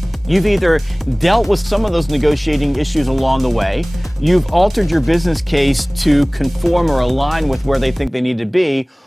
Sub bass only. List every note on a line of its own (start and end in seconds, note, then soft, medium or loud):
0.03 0.14 F1 medium
0.36 0.46 F1 loud
0.47 0.57 F1 medium
0.79 0.89 F1 loud
0.90 1.01 F1 medium
1.23 1.33 F1 loud
1.33 1.44 F1 medium
1.66 1.76 F1 medium
1.77 1.88 F1 medium
2.09 2.20 F1 loud
2.20 2.31 F1 medium
2.53 2.63 F1 loud
2.64 2.74 F1 medium
2.96 3.07 F1 loud
3.07 3.18 F1 medium
3.40 3.50 F1 loud
3.51 3.61 F1 medium
3.83 3.94 F1 loud
3.94 4.05 F1 medium
4.27 4.37 F1 loud
4.38 4.48 F1 medium
4.70 4.81 F1 loud
4.81 4.92 F1 medium
5.14 5.24 F1 loud
5.25 5.35 F1 medium
5.57 5.67 F1 loud
5.68 5.79 F1 medium
6.01 6.11 F1 loud
6.12 6.22 F1 medium
6.44 6.55 F1 loud
6.55 6.66 F1 medium
6.88 6.98 F1 medium
6.99 7.09 F1 medium
7.31 7.42 F1 loud
7.42 7.53 F1 medium
7.75 7.85 F1 loud
7.86 7.96 F1 medium